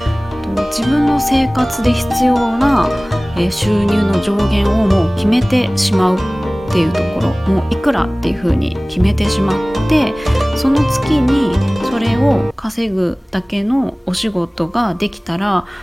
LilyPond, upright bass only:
\new Staff \with { instrumentName = "Upright bass" } { \clef bass \time 7/8 \key ees \lydian \tempo 4 = 118 ees,4. bes,,4 ees,4 | ees,4. bes,,4 ees,4 | f,4. c,4 f,4 | g,4. d,4 f,4 |
ees,4. bes,,4 ees,4 | d,4. a,,8 r8 d,4 | c,4. g,8 r8 gis,,4 | }